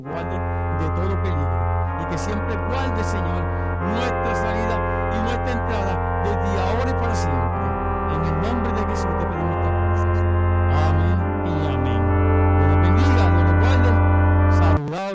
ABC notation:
X:1
M:4/4
L:1/8
Q:1/4=65
K:Fm
V:1 name="Pipe organ"
z8 | A3 c B3 A | G3 B c4 | z2 =A2 =B3 =d |]
V:2 name="Pipe organ" clef=bass
[F,,,F,,F,CA]4 [F,,,F,,F,DB]4 | [F,,,F,,F,Cc]8 | [=E,,,=E,,G,C]4 [F,,,F,,A,CF]4 | [F,,,F,,G,=DG]8 |]